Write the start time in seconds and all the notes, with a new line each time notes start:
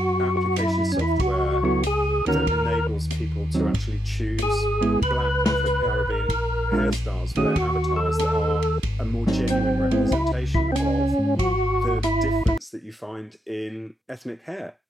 Already playing: F#2 F#4
0.37 F#4
0.56 E4, hi-hat pedal, ride
0.92 C#4
0.98 E2 E4, ride
1.19 C#2 F#4, kick, ride
1.63 F#3 B3 E4 F#4 A4
1.83 G#4, hi-hat pedal, ride
2.26 D2 D#3 A#3 C#4 F#4 A#4, ride
2.46 D#2, kick, ride
3.10 hi-hat pedal, ride
3.54 F#3 C4 D#4
3.74 G#1, kick, ride
4.38 hi-hat pedal, ride
4.42 G#4
4.81 G#3 B3 E4, ride
5.02 C#2 B4, kick, ride
5.46 B4, snare, ride
5.66 hi-hat pedal
5.85 B1
6.06 A1
6.11 A#4
6.29 A#1, kick, ride
6.72 G#3 D4 F4
6.92 hi-hat pedal, ride
7.35 A#1 D#3 A3 C#4 F#4 G#4, ride
7.55 D#2 F#4, kick, ride
7.96 A4
8.19 hi-hat pedal, ride
8.62 ride
8.83 G#1, kick, ride
9.26 F#3 C4 D#4, snare
9.47 C4, hi-hat pedal, ride
9.91 G#3 B3 E4, ride
10.11 C#2 E4, kick, ride
10.55 E4, kick
10.72 C4 C#4, hi-hat pedal, ride
11.19 G#2
11.39 G#1 F#4, kick, ride
12.03 E4, hi-hat pedal, ride
12.46 G1 E4, kick, ride